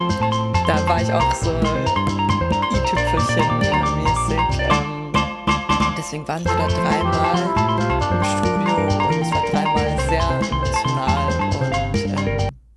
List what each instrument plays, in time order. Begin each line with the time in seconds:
Already playing: steel-string acoustic guitar F2 F3 A3 C4 A4
0.00 clean electric guitar C6
0.09 clean electric guitar C5, high conga, shekere
0.20 fingered electric bass A2, clean electric guitar A5, low agogo
0.31 steel-string acoustic guitar C4, clean electric guitar C6, muted conga, shekere
0.53 fingered electric bass F2, steel-string acoustic guitar C3, clean electric guitar A5, muted conga, low agogo, shekere
0.65 clean electric guitar C6
0.74 steel-string acoustic guitar G4, clean electric guitar C5, high conga, shekere
0.87 clean electric guitar A5, low agogo
0.97 fingered electric bass A2, steel-string acoustic guitar C4, shekere
1.09 clean electric guitar C5
1.18 fingered electric bass C2, steel-string acoustic guitar C3 E3 A#3 E4, clean electric guitar A#5, muted conga, low agogo, shekere
1.23 steel-string acoustic guitar G4
1.41 fingered electric bass A#1, steel-string acoustic guitar E4, muted clean electric guitar stroke, shekere
1.53 fingered electric bass A#1
1.62 steel-string acoustic guitar E3 A4, clean electric guitar C6, muted conga, high conga, low agogo, shekere
1.75 fingered electric bass C3, clean electric guitar C5
1.86 clean electric guitar A#5, shekere
1.96 fingered electric bass G2, clean electric guitar C6, low agogo
2.07 steel-string acoustic guitar E4, muted clean electric guitar stroke, muted conga, low conga, shekere
2.19 clean electric guitar A#5
2.29 steel-string acoustic guitar G2, clean electric guitar C6, muted conga, high conga, low conga, low agogo, shekere
2.41 fingered electric bass E2, clean electric guitar C5
2.50 fingered electric bass G2, steel-string acoustic guitar D3, clean electric guitar A#5, high conga, shekere
2.62 clean electric guitar C6, low agogo
2.73 fingered electric bass C2, steel-string acoustic guitar C3, clean electric guitar C5, shekere
2.85 clean electric guitar A#5, shekere
2.95 fingered electric bass A#1, steel-string acoustic guitar F3 A#3 D4 G4, clean electric guitar D5, muted steel-string acoustic guitar stroke, muted conga, low agogo, shekere
3.07 clean electric guitar A#5
3.17 fingered electric bass A#2, steel-string acoustic guitar D4, clean electric guitar D6, shekere
3.29 fingered electric bass A#2, clean electric guitar D5
3.39 steel-string acoustic guitar F3 G4, clean electric guitar A#5, muted conga, high conga, low agogo, shekere
3.50 fingered electric bass A#2, clean electric guitar D6
3.61 clean electric guitar D5, high conga, shekere
3.72 fingered electric bass D2, clean electric guitar A#5, low agogo
3.83 steel-string acoustic guitar D4, clean electric guitar D6, muted conga, shekere
4.04 fingered electric bass A#1, steel-string acoustic guitar F2, clean electric guitar A#5, muted conga, low agogo, shekere
4.16 clean electric guitar D6
4.28 steel-string acoustic guitar G4, high conga, shekere
4.38 clean electric guitar A#5, low agogo
4.49 fingered electric bass C2, steel-string acoustic guitar D4, shekere
4.59 clean electric guitar D5
4.64 shekere
4.70 fingered electric bass D2, steel-string acoustic guitar C4 D4 F4, clean electric guitar A5 C6 D6, high conga, low agogo, shekere
5.14 fingered electric bass D2, steel-string acoustic guitar C4 D4 F4, clean electric guitar A5 C6 D6, high conga, low agogo, shekere
5.47 fingered electric bass D2, steel-string acoustic guitar C4 D4 F4, clean electric guitar A5 C6 D6, high conga, low agogo, shekere
5.69 fingered electric bass D2, steel-string acoustic guitar C4 D4 F4, clean electric guitar A5 C6 D6, high conga, low agogo, shekere
5.80 fingered electric bass D2, steel-string acoustic guitar C4 D4 F4, clean electric guitar A5 C6 D6, high conga, low agogo, shekere
6.45 fingered electric bass F2, steel-string acoustic guitar F2, muted trumpet A4, clean electric guitar C5, muted conga, low agogo, shekere
6.50 tenor saxophone F3
6.57 muted trumpet C5, clean electric guitar A5
6.62 tenor saxophone A3
6.68 clean electric guitar C6, shekere
6.78 fingered electric bass F3, clean electric guitar C5
6.90 steel-string acoustic guitar F3, muted trumpet A4, clean electric guitar A5, muted conga, high conga, low agogo, shekere
6.95 tenor saxophone F3
7.01 fingered electric bass F2, muted trumpet G4, clean electric guitar C6
7.06 tenor saxophone E3
7.12 steel-string acoustic guitar A3, clean electric guitar C5, shekere
7.24 clean electric guitar A5, low agogo, shekere
7.33 tenor saxophone C3, fingered electric bass F3, steel-string acoustic guitar C4, muted trumpet F4, clean electric guitar C6, muted conga, shekere
7.47 tenor saxophone C3, muted trumpet E4
7.55 fingered electric bass A2, steel-string acoustic guitar C3, clean electric guitar A5, muted conga, high conga, low agogo, shekere
7.69 clean electric guitar C6, shekere
7.78 tenor saxophone C3, steel-string acoustic guitar A3, muted trumpet F4, clean electric guitar C5, high conga, shekere
7.89 fingered electric bass C2, clean electric guitar A5, low agogo
8.00 tenor saxophone A#2, muted trumpet D4, muted steel-string acoustic guitar stroke, shekere
8.10 fingered electric bass F#2, clean electric guitar C5
8.20 steel-string acoustic guitar G2, fingered electric bass G2, clean electric guitar G5, muted conga, low agogo, shekere
8.43 clean electric guitar A#4, high conga, shekere
8.56 fingered electric bass G3
8.66 steel-string acoustic guitar G3, clean electric guitar A#5, muted conga, low agogo, shekere
8.78 fingered electric bass G2, clean electric guitar A#4
8.88 steel-string acoustic guitar A#3, clean electric guitar G5, shekere
9.00 clean electric guitar A#5, low agogo, shekere
9.08 fingered electric bass E3, steel-string acoustic guitar F4, clean electric guitar A#4, muted conga, shekere
9.22 clean electric guitar G5
9.31 steel-string acoustic guitar D3, clean electric guitar A#5, muted conga, low agogo, shekere
9.43 clean electric guitar A#4, shekere
9.53 fingered electric bass G3, steel-string acoustic guitar A#3, clean electric guitar G5, high conga, shekere
9.65 clean electric guitar A#5, low agogo
9.75 fingered electric bass D2, steel-string acoustic guitar D4, clean electric guitar A#4, high conga, shekere
9.87 clean electric guitar G5, shekere
9.97 fingered electric bass C2, steel-string acoustic guitar E3 A3 E4 G4, clean electric guitar C5, muted steel-string acoustic guitar stroke, muted conga, low agogo, shekere
10.09 clean electric guitar A5
10.20 clean electric guitar C6, shekere
10.29 fingered electric bass C3, clean electric guitar C5
10.41 steel-string acoustic guitar E3, muted conga, high conga, low agogo, shekere
10.52 fingered electric bass C2, clean electric guitar C6
10.63 steel-string acoustic guitar A3, clean electric guitar C5, shekere
10.74 clean electric guitar A5, low agogo
10.85 fingered electric bass C3, steel-string acoustic guitar G4, clean electric guitar C6, muted conga, shekere
11.07 fingered electric bass E2, steel-string acoustic guitar G2, clean electric guitar A5, muted conga, high conga, low agogo, shekere
11.17 clean electric guitar C6, shekere
11.28 steel-string acoustic guitar A3, clean electric guitar C5, high conga, shekere
11.39 fingered electric bass G2, clean electric guitar A5, low agogo
11.51 steel-string acoustic guitar E4, shekere
11.61 fingered electric bass C3, clean electric guitar C5, shekere
11.71 fingered electric bass G1, steel-string acoustic guitar G2, clean electric guitar F5, muted conga, low agogo, shekere
11.94 clean electric guitar A#4, high conga, shekere
12.04 fingered electric bass G2, shekere
12.17 steel-string acoustic guitar G3, muted clean electric guitar stroke, muted conga, low agogo, shekere
12.27 fingered electric bass G1, clean electric guitar A#4
12.39 steel-string acoustic guitar A#3, clean electric guitar G5, shekere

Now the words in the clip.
da war ich auch so i-Tüpfelchen-mäßig. Ja. Ähm, deswegen waren wir da dreimal im Studio und es war dreimal sehr emotional und ähm,